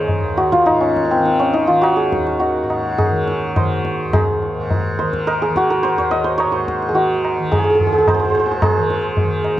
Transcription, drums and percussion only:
0.08 tabla tin, tabla ge
0.38 tabla na
0.53 tabla ke
0.67 tabla na
0.97 tabla ke
1.12 tabla te
1.26 tabla te
1.54 tabla te
1.84 tabla na
2.13 tabla ke
2.27 tabla te
2.42 tabla tin
2.70 tabla na
2.99 tabla na, tabla ge
3.28 tabla te
3.56 tabla na, tabla ge
3.85 tabla te
4.13 tabla na, tabla ge
4.42 tabla te
4.71 tabla tin, tabla ge
4.99 tabla na
5.14 tabla ke
5.28 tabla na
5.56 tabla ke
5.71 tabla te
5.85 tabla te
6.12 tabla te
6.40 tabla na
6.68 tabla ke
6.82 tabla te
6.96 tabla tin
7.25 tabla na
7.52 tabla na, tabla ge
7.80 tabla ge
8.07 tabla na, tabla ge
8.35 tabla te
8.62 tabla na, tabla ge
8.90 tabla te
9.17 tabla tin, tabla ge
9.45 tabla na

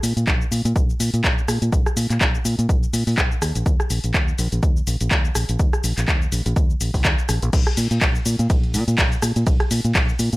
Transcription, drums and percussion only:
0.03 open hi-hat, cabasa
0.17 closed hi-hat, cabasa
0.27 kick, clap, closed hi-hat, cabasa
0.41 cabasa
0.52 open hi-hat, cabasa
0.65 closed hi-hat, cabasa
0.76 kick, closed hi-hat, cabasa
0.90 cabasa
1.00 open hi-hat, cabasa
1.14 closed hi-hat, cabasa
1.24 kick, clap, closed hi-hat, cabasa
1.38 cabasa
1.48 cross-stick, open hi-hat, cabasa
1.62 closed hi-hat, cabasa
1.72 kick, closed hi-hat, cabasa
1.86 cross-stick, cabasa
1.97 open hi-hat, cabasa
2.10 clap, closed hi-hat, cabasa
2.21 kick, clap, closed hi-hat, cabasa
2.35 cabasa
2.45 open hi-hat, cabasa
2.59 closed hi-hat, cabasa
2.69 kick, closed hi-hat, cabasa
2.83 cabasa
2.94 open hi-hat, cabasa
3.07 open hi-hat, cabasa
3.18 kick, clap, closed hi-hat, cabasa
3.31 cabasa
3.42 cross-stick, open hi-hat, cabasa
3.55 closed hi-hat, cabasa
3.66 kick, closed hi-hat, cabasa
3.80 cross-stick, cabasa
3.90 open hi-hat, cabasa
4.04 closed hi-hat, cabasa
4.14 kick, clap, closed hi-hat, cabasa
4.28 cabasa
4.38 open hi-hat, cabasa
4.52 closed hi-hat, cabasa
4.63 kick, closed hi-hat, cabasa
4.77 cabasa
4.87 open hi-hat, cabasa
5.01 closed hi-hat, cabasa
5.11 kick, clap, closed hi-hat, cabasa
5.25 cabasa
5.35 cross-stick, open hi-hat, cabasa
5.49 closed hi-hat, cabasa
5.59 kick, closed hi-hat, cabasa
5.73 cross-stick, cabasa
5.84 open hi-hat, cabasa
5.98 clap, closed hi-hat, cabasa
6.08 kick, clap, closed hi-hat, cabasa
6.22 cabasa
6.32 open hi-hat, cabasa
6.46 closed hi-hat, cabasa
6.56 kick, closed hi-hat, cabasa
6.70 cabasa
6.81 open hi-hat, cabasa
6.94 kick, open hi-hat, cabasa
7.05 kick, clap, closed hi-hat, cabasa
7.18 cabasa
7.29 cross-stick, open hi-hat, cabasa
7.42 closed hi-hat, cabasa
7.53 kick, closed hi-hat, crash, ride, cabasa
7.67 cross-stick, closed hi-hat
7.77 open hi-hat, cabasa
7.91 closed hi-hat, cabasa
8.01 kick, clap, closed hi-hat, ride, cabasa
8.15 cabasa
8.26 open hi-hat, cabasa
8.39 closed hi-hat, cabasa
8.50 kick, closed hi-hat, ride, cabasa
8.63 closed hi-hat
8.74 open hi-hat, cabasa
8.88 closed hi-hat, cabasa
8.98 kick, clap, closed hi-hat, ride, cabasa
9.12 closed hi-hat, cabasa
9.22 cross-stick, open hi-hat, cabasa
9.36 closed hi-hat, cabasa
9.47 kick, closed hi-hat, ride, cabasa
9.60 cross-stick, closed hi-hat
9.71 open hi-hat, cabasa
9.84 closed hi-hat, cabasa
9.95 kick, clap, closed hi-hat, ride, cabasa
10.09 cabasa
10.19 open hi-hat, cabasa
10.33 closed hi-hat, cabasa

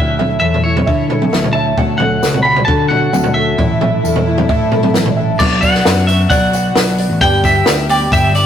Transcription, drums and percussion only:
0.19 floor tom, mid tom
0.54 floor tom
0.77 floor tom, mid tom
0.88 kick
1.10 floor tom
1.22 mid tom
1.33 snare, mid tom
1.44 floor tom
1.78 kick, floor tom
2.00 floor tom, mid tom
2.23 snare, tambourine
2.34 floor tom
2.56 floor tom
2.68 kick
2.90 floor tom
3.13 mid tom, tambourine
3.24 floor tom
3.58 kick, floor tom
3.81 floor tom, mid tom
4.05 tambourine
4.16 floor tom
4.38 floor tom, mid tom
4.49 kick
4.72 floor tom
4.83 mid tom
4.94 snare, mid tom, tambourine
5.05 floor tom
5.40 kick, crash, tambourine
5.63 kick, open hi-hat, tambourine
5.74 snare
5.85 snare, open hi-hat, tambourine
5.98 tambourine
6.08 open hi-hat, tambourine
6.30 kick, open hi-hat, tambourine
6.44 tambourine
6.53 open hi-hat, tambourine
6.65 tambourine
6.76 snare, open hi-hat, tambourine
6.98 open hi-hat, tambourine
7.21 kick, open hi-hat, tambourine
7.44 kick, open hi-hat, tambourine
7.66 snare, open hi-hat, tambourine
7.79 tambourine
7.89 open hi-hat, tambourine
8.02 tambourine
8.12 kick, open hi-hat, tambourine
8.35 open hi-hat, tambourine

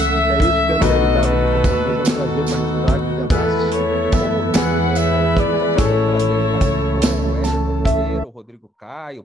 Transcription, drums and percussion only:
0.40 kick, closed hi-hat
0.81 kick, closed hi-hat, tambourine
1.23 closed hi-hat
1.64 kick, closed hi-hat, tambourine
2.05 snare, closed hi-hat, tambourine
2.46 snare, closed hi-hat, tambourine
2.88 kick, closed hi-hat
3.30 kick, closed hi-hat, tambourine
3.71 closed hi-hat
4.12 kick, snare, closed hi-hat, tambourine
4.54 snare, closed hi-hat, tambourine
4.95 closed hi-hat, tambourine
5.37 kick, closed hi-hat
5.78 kick, closed hi-hat, tambourine
6.19 closed hi-hat
6.61 kick, closed hi-hat, tambourine
7.02 snare, closed hi-hat, tambourine
7.44 snare, closed hi-hat, tambourine
7.85 kick, closed hi-hat

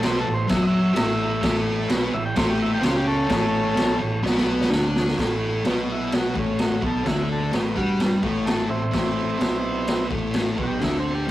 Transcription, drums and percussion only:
0.03 snare, crash
0.49 kick, snare, crash
0.96 snare, crash
1.43 kick, snare, crash
1.89 snare, crash
2.36 kick, snare, crash
2.83 snare, crash
3.30 kick, snare, crash
3.77 snare, crash
4.25 snare
4.37 snare
4.61 snare
4.72 snare
4.96 snare
5.08 snare
5.18 kick, snare, crash
5.65 snare, crash
6.12 snare, crash
6.36 kick
6.59 snare, crash
6.82 kick
7.06 kick, snare, crash
7.53 snare, crash
7.76 kick
8.00 snare, crash
8.23 kick
8.47 snare, crash
8.93 kick, snare, crash
9.41 snare, crash
9.87 snare, crash
10.11 kick
10.34 snare, crash
10.58 kick
10.82 kick, snare, crash

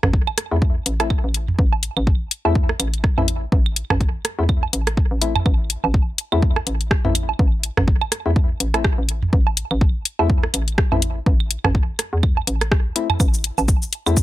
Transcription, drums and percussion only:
0.03 cross-stick, mid tom
0.13 kick
0.27 claves, low woodblock
0.38 cross-stick, closed hi-hat
0.62 kick
0.86 closed hi-hat
1.00 cross-stick, closed hi-hat, low woodblock
1.10 kick, claves
1.34 closed hi-hat
1.48 mid tom
1.59 kick
1.73 low woodblock
1.83 closed hi-hat
1.97 claves
2.07 kick
2.31 closed hi-hat
2.45 low woodblock
2.55 kick
2.69 cross-stick
2.80 closed hi-hat, claves
2.94 closed hi-hat
3.04 kick, cross-stick
3.18 mid tom, low woodblock
3.28 closed hi-hat
3.52 kick
3.66 claves
3.76 closed hi-hat
3.90 cross-stick, mid tom, low woodblock
4.01 kick, closed hi-hat
4.25 cross-stick, closed hi-hat
4.49 kick, claves
4.63 low woodblock
4.73 closed hi-hat
4.87 cross-stick, closed hi-hat
4.97 kick
5.22 closed hi-hat
5.36 mid tom, claves, low woodblock
5.46 kick, claves
5.70 closed hi-hat
5.84 low woodblock
5.94 kick
6.18 closed hi-hat
6.32 claves
6.42 kick
6.56 cross-stick, low woodblock
6.67 closed hi-hat
6.81 closed hi-hat
6.91 kick, cross-stick
7.05 mid tom
7.15 closed hi-hat, claves
7.29 low woodblock
7.39 kick
7.63 closed hi-hat
7.77 cross-stick, mid tom
7.88 kick
8.01 claves, low woodblock
8.12 cross-stick, closed hi-hat
8.36 kick
8.60 closed hi-hat
8.74 cross-stick, closed hi-hat, low woodblock
8.84 kick, cross-stick, claves
9.09 closed hi-hat
9.22 mid tom
9.33 kick
9.47 low woodblock
9.57 closed hi-hat
9.71 claves
9.81 kick
10.05 closed hi-hat
10.19 low woodblock
10.30 kick
10.43 cross-stick
10.54 closed hi-hat, claves
10.68 closed hi-hat
10.78 kick, cross-stick
10.92 mid tom, low woodblock
11.02 closed hi-hat
11.26 kick
11.40 claves
11.51 closed hi-hat
11.65 cross-stick, mid tom, low woodblock
11.75 kick
11.99 cross-stick, closed hi-hat
12.23 kick, claves
12.37 low woodblock
12.47 closed hi-hat
12.61 cross-stick, closed hi-hat
12.72 kick, cross-stick
12.96 closed hi-hat
13.10 mid tom, claves, low woodblock
13.20 kick, cabasa, claves
13.34 cabasa
13.44 closed hi-hat
13.58 cabasa, low woodblock
13.68 kick, cabasa
13.82 cabasa
13.93 closed hi-hat
14.07 cabasa, claves
14.17 kick, cabasa

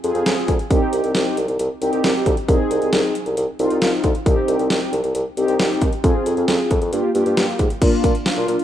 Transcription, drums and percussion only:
0.04 closed hi-hat
0.15 closed hi-hat
0.26 snare, closed hi-hat
0.48 kick, closed hi-hat
0.59 closed hi-hat
0.71 kick, closed hi-hat
0.93 closed hi-hat
1.04 closed hi-hat
1.15 snare, closed hi-hat
1.37 closed hi-hat
1.48 closed hi-hat
1.59 closed hi-hat
1.82 closed hi-hat
1.93 closed hi-hat
2.04 snare, closed hi-hat
2.26 kick, closed hi-hat
2.37 closed hi-hat
2.48 kick, closed hi-hat
2.71 closed hi-hat
2.82 closed hi-hat
2.93 snare, closed hi-hat
3.15 closed hi-hat
3.26 closed hi-hat
3.37 closed hi-hat
3.59 closed hi-hat
3.70 closed hi-hat
3.82 snare, closed hi-hat
4.04 kick, closed hi-hat
4.15 closed hi-hat
4.26 kick, closed hi-hat
4.48 closed hi-hat
4.59 closed hi-hat
4.70 snare, closed hi-hat
4.93 closed hi-hat
5.04 closed hi-hat
5.15 closed hi-hat
5.37 closed hi-hat
5.48 closed hi-hat
5.59 snare, closed hi-hat
5.81 kick, closed hi-hat
5.93 closed hi-hat
6.04 kick, closed hi-hat
6.26 closed hi-hat
6.37 closed hi-hat
6.48 snare, closed hi-hat
6.71 kick, closed hi-hat
6.82 closed hi-hat
6.93 closed hi-hat
7.15 closed hi-hat
7.26 closed hi-hat
7.37 snare, closed hi-hat
7.59 kick, closed hi-hat
7.70 closed hi-hat
7.82 kick, closed hi-hat, crash
8.04 kick, closed hi-hat
8.15 closed hi-hat
8.26 snare, closed hi-hat
8.48 closed hi-hat
8.59 closed hi-hat

